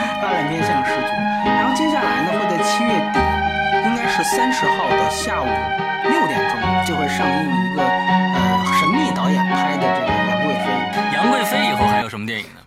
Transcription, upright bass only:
0, 0, Header, 1, 2, 480
1, 0, Start_track
1, 0, Key_signature, 5, "minor"
1, 0, Tempo, 575264
1, 1206, Time_signature, 3, 2, 24, 8
1, 10028, End_track
2, 0, Start_track
2, 0, Title_t, "Upright bass"
2, 0, Program_c, 0, 32
2, 0, Note_on_c, 0, 32, 67
2, 379, Note_off_c, 0, 32, 0
2, 1201, Note_on_c, 0, 32, 80
2, 1827, Note_off_c, 0, 32, 0
2, 2646, Note_on_c, 0, 39, 81
2, 3269, Note_off_c, 0, 39, 0
2, 4085, Note_on_c, 0, 39, 76
2, 4711, Note_off_c, 0, 39, 0
2, 5525, Note_on_c, 0, 42, 71
2, 6153, Note_off_c, 0, 42, 0
2, 6977, Note_on_c, 0, 42, 72
2, 7596, Note_off_c, 0, 42, 0
2, 8412, Note_on_c, 0, 44, 87
2, 9032, Note_off_c, 0, 44, 0
2, 9845, Note_on_c, 0, 44, 88
2, 10028, Note_off_c, 0, 44, 0
2, 10028, End_track
0, 0, End_of_file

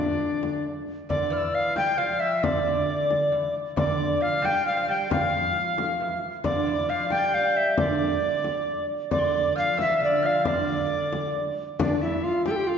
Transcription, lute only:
0, 0, Header, 1, 2, 480
1, 0, Start_track
1, 0, Key_signature, -1, "minor"
1, 0, Tempo, 445765
1, 1179, Time_signature, 6, 3, 24, 8
1, 13751, End_track
2, 0, Start_track
2, 0, Title_t, "Lute"
2, 0, Program_c, 0, 24
2, 0, Note_on_c, 0, 38, 65
2, 658, Note_off_c, 0, 38, 0
2, 1175, Note_on_c, 0, 50, 69
2, 1397, Note_off_c, 0, 50, 0
2, 1401, Note_on_c, 0, 52, 78
2, 1899, Note_on_c, 0, 55, 85
2, 1905, Note_off_c, 0, 52, 0
2, 2125, Note_off_c, 0, 55, 0
2, 2129, Note_on_c, 0, 53, 76
2, 2618, Note_on_c, 0, 50, 75
2, 2630, Note_off_c, 0, 53, 0
2, 3570, Note_off_c, 0, 50, 0
2, 3575, Note_on_c, 0, 52, 56
2, 3801, Note_off_c, 0, 52, 0
2, 4053, Note_on_c, 0, 50, 78
2, 4503, Note_off_c, 0, 50, 0
2, 4527, Note_on_c, 0, 53, 74
2, 4755, Note_off_c, 0, 53, 0
2, 4760, Note_on_c, 0, 55, 93
2, 4993, Note_off_c, 0, 55, 0
2, 5010, Note_on_c, 0, 53, 73
2, 5055, Note_off_c, 0, 53, 0
2, 5068, Note_on_c, 0, 53, 60
2, 5121, Note_off_c, 0, 53, 0
2, 5134, Note_on_c, 0, 53, 73
2, 5253, Note_off_c, 0, 53, 0
2, 5258, Note_on_c, 0, 55, 89
2, 5487, Note_off_c, 0, 55, 0
2, 5492, Note_on_c, 0, 53, 81
2, 6464, Note_on_c, 0, 52, 56
2, 6486, Note_off_c, 0, 53, 0
2, 6686, Note_off_c, 0, 52, 0
2, 6932, Note_on_c, 0, 50, 73
2, 7174, Note_off_c, 0, 50, 0
2, 7178, Note_on_c, 0, 52, 72
2, 7419, Note_on_c, 0, 53, 77
2, 7427, Note_off_c, 0, 52, 0
2, 7662, Note_off_c, 0, 53, 0
2, 7666, Note_on_c, 0, 55, 90
2, 8372, Note_on_c, 0, 50, 70
2, 8405, Note_off_c, 0, 55, 0
2, 9533, Note_off_c, 0, 50, 0
2, 9808, Note_on_c, 0, 50, 77
2, 10290, Note_on_c, 0, 53, 88
2, 10309, Note_off_c, 0, 50, 0
2, 10525, Note_on_c, 0, 52, 79
2, 10542, Note_off_c, 0, 53, 0
2, 10765, Note_off_c, 0, 52, 0
2, 10769, Note_on_c, 0, 50, 68
2, 11011, Note_on_c, 0, 53, 78
2, 11021, Note_off_c, 0, 50, 0
2, 11260, Note_on_c, 0, 50, 70
2, 11262, Note_off_c, 0, 53, 0
2, 12175, Note_off_c, 0, 50, 0
2, 13751, End_track
0, 0, End_of_file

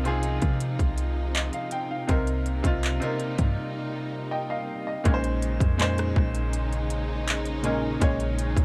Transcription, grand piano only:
0, 0, Header, 1, 2, 480
1, 0, Start_track
1, 0, Tempo, 740741
1, 1355, Time_signature, 4, 2, 24, 8
1, 5603, End_track
2, 0, Start_track
2, 0, Title_t, "Grand piano"
2, 0, Program_c, 0, 0
2, 0, Control_c, 0, 64, 127
2, 0, Note_on_c, 0, 48, 76
2, 0, Note_on_c, 0, 60, 75
2, 0, Note_on_c, 0, 65, 72
2, 0, Note_on_c, 0, 70, 85
2, 25, Note_off_c, 0, 48, 0
2, 25, Note_on_c, 0, 48, 88
2, 32, Note_off_c, 0, 60, 0
2, 32, Note_on_c, 0, 60, 81
2, 39, Note_off_c, 0, 65, 0
2, 39, Note_on_c, 0, 65, 78
2, 47, Note_on_c, 0, 68, 100
2, 874, Note_on_c, 0, 75, 60
2, 896, Note_off_c, 0, 48, 0
2, 900, Note_off_c, 0, 60, 0
2, 904, Note_off_c, 0, 65, 0
2, 907, Note_off_c, 0, 68, 0
2, 988, Note_off_c, 0, 75, 0
2, 996, Note_on_c, 0, 77, 67
2, 1109, Note_off_c, 0, 77, 0
2, 1116, Note_on_c, 0, 79, 73
2, 1229, Note_off_c, 0, 79, 0
2, 1236, Note_on_c, 0, 77, 59
2, 1344, Note_on_c, 0, 48, 85
2, 1352, Note_on_c, 0, 60, 76
2, 1360, Note_on_c, 0, 63, 75
2, 1365, Note_off_c, 0, 70, 0
2, 1365, Control_c, 0, 64, 0
2, 1367, Note_on_c, 0, 70, 89
2, 1464, Note_off_c, 0, 77, 0
2, 1465, Control_c, 0, 64, 127
2, 1674, Note_off_c, 0, 48, 0
2, 1678, Note_off_c, 0, 60, 0
2, 1682, Note_off_c, 0, 63, 0
2, 1686, Note_off_c, 0, 70, 0
2, 1703, Note_on_c, 0, 48, 83
2, 1711, Note_on_c, 0, 60, 75
2, 1719, Note_on_c, 0, 63, 75
2, 1726, Note_on_c, 0, 65, 92
2, 1926, Note_off_c, 0, 48, 0
2, 1930, Note_off_c, 0, 60, 0
2, 1933, Note_off_c, 0, 63, 0
2, 1937, Note_off_c, 0, 65, 0
2, 1943, Note_on_c, 0, 48, 91
2, 1951, Note_on_c, 0, 60, 75
2, 1958, Note_on_c, 0, 63, 80
2, 1966, Note_on_c, 0, 70, 95
2, 2795, Note_on_c, 0, 75, 67
2, 2796, Note_on_c, 0, 79, 68
2, 2816, Note_off_c, 0, 48, 0
2, 2819, Note_off_c, 0, 60, 0
2, 2823, Note_off_c, 0, 63, 0
2, 2827, Note_off_c, 0, 70, 0
2, 2906, Note_off_c, 0, 75, 0
2, 2907, Note_off_c, 0, 79, 0
2, 2916, Note_on_c, 0, 75, 66
2, 2916, Note_on_c, 0, 77, 68
2, 3143, Note_off_c, 0, 77, 0
2, 3146, Note_off_c, 0, 75, 0
2, 3155, Note_on_c, 0, 75, 64
2, 3265, Note_on_c, 0, 46, 90
2, 3270, Note_on_c, 0, 56, 82
2, 3276, Note_on_c, 0, 61, 74
2, 3282, Note_on_c, 0, 63, 78
2, 3285, Control_c, 0, 64, 0
2, 3288, Note_on_c, 0, 70, 74
2, 3323, Note_off_c, 0, 70, 0
2, 3329, Note_on_c, 0, 72, 93
2, 3383, Note_off_c, 0, 75, 0
2, 3394, Control_c, 0, 64, 127
2, 3703, Note_off_c, 0, 46, 0
2, 3706, Note_off_c, 0, 56, 0
2, 3709, Note_off_c, 0, 61, 0
2, 3711, Note_off_c, 0, 63, 0
2, 3735, Note_off_c, 0, 72, 0
2, 3744, Note_on_c, 0, 46, 90
2, 3750, Note_on_c, 0, 56, 84
2, 3756, Note_on_c, 0, 61, 83
2, 3761, Note_on_c, 0, 63, 81
2, 3767, Note_on_c, 0, 72, 100
2, 4616, Note_off_c, 0, 46, 0
2, 4619, Note_off_c, 0, 56, 0
2, 4622, Note_off_c, 0, 61, 0
2, 4625, Note_off_c, 0, 63, 0
2, 4627, Note_off_c, 0, 72, 0
2, 4944, Note_on_c, 0, 46, 77
2, 4950, Note_on_c, 0, 56, 74
2, 4956, Note_on_c, 0, 61, 73
2, 4961, Note_on_c, 0, 63, 73
2, 4967, Note_on_c, 0, 70, 84
2, 5166, Note_off_c, 0, 46, 0
2, 5169, Note_off_c, 0, 56, 0
2, 5172, Note_off_c, 0, 61, 0
2, 5175, Note_off_c, 0, 63, 0
2, 5177, Note_off_c, 0, 70, 0
2, 5184, Note_on_c, 0, 46, 89
2, 5190, Note_on_c, 0, 56, 80
2, 5195, Note_on_c, 0, 61, 80
2, 5201, Note_on_c, 0, 63, 81
2, 5207, Note_on_c, 0, 73, 94
2, 5603, Note_off_c, 0, 46, 0
2, 5603, Note_off_c, 0, 56, 0
2, 5603, Note_off_c, 0, 61, 0
2, 5603, Note_off_c, 0, 63, 0
2, 5603, Note_off_c, 0, 73, 0
2, 5603, End_track
0, 0, End_of_file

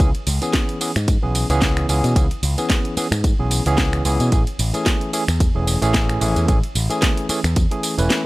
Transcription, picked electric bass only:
0, 0, Header, 1, 3, 480
1, 0, Start_track
1, 0, Time_signature, 4, 2, 24, 8
1, 0, Key_signature, 4, "minor"
1, 0, Tempo, 540541
1, 7327, End_track
2, 0, Start_track
2, 0, Title_t, "Picked electric bass"
2, 0, Program_c, 0, 34
2, 0, Note_on_c, 0, 37, 100
2, 100, Note_off_c, 0, 37, 0
2, 240, Note_on_c, 0, 37, 98
2, 341, Note_off_c, 0, 37, 0
2, 854, Note_on_c, 0, 44, 104
2, 1030, Note_off_c, 0, 44, 0
2, 1093, Note_on_c, 0, 35, 85
2, 1270, Note_off_c, 0, 35, 0
2, 1329, Note_on_c, 0, 37, 94
2, 1637, Note_off_c, 0, 37, 0
2, 1677, Note_on_c, 0, 37, 101
2, 1780, Note_off_c, 0, 37, 0
2, 1813, Note_on_c, 0, 47, 96
2, 1894, Note_off_c, 0, 47, 0
2, 1918, Note_on_c, 0, 37, 97
2, 2020, Note_off_c, 0, 37, 0
2, 2156, Note_on_c, 0, 37, 100
2, 2259, Note_off_c, 0, 37, 0
2, 2767, Note_on_c, 0, 44, 104
2, 2947, Note_off_c, 0, 44, 0
2, 3011, Note_on_c, 0, 35, 85
2, 3189, Note_off_c, 0, 35, 0
2, 3250, Note_on_c, 0, 37, 97
2, 3557, Note_off_c, 0, 37, 0
2, 3597, Note_on_c, 0, 37, 106
2, 3700, Note_off_c, 0, 37, 0
2, 3729, Note_on_c, 0, 47, 96
2, 3812, Note_off_c, 0, 47, 0
2, 3837, Note_on_c, 0, 33, 101
2, 3940, Note_off_c, 0, 33, 0
2, 4078, Note_on_c, 0, 33, 99
2, 4180, Note_off_c, 0, 33, 0
2, 4691, Note_on_c, 0, 40, 107
2, 4869, Note_off_c, 0, 40, 0
2, 4930, Note_on_c, 0, 28, 88
2, 5108, Note_off_c, 0, 28, 0
2, 5170, Note_on_c, 0, 33, 94
2, 5477, Note_off_c, 0, 33, 0
2, 5517, Note_on_c, 0, 33, 106
2, 5620, Note_off_c, 0, 33, 0
2, 5650, Note_on_c, 0, 40, 96
2, 5732, Note_off_c, 0, 40, 0
2, 5759, Note_on_c, 0, 33, 103
2, 5861, Note_off_c, 0, 33, 0
2, 5997, Note_on_c, 0, 33, 102
2, 6100, Note_off_c, 0, 33, 0
2, 6609, Note_on_c, 0, 40, 103
2, 6788, Note_off_c, 0, 40, 0
2, 7090, Note_on_c, 0, 28, 92
2, 7172, Note_off_c, 0, 28, 0
2, 7327, End_track
3, 0, Start_track
3, 0, Title_t, "Muted picked electric bass strokes"
3, 2637, Note_on_c, 9, 29, 44
3, 2725, Note_off_c, 9, 29, 0
3, 6474, Note_on_c, 9, 29, 41
3, 6563, Note_off_c, 9, 29, 0
3, 7327, End_track
0, 0, End_of_file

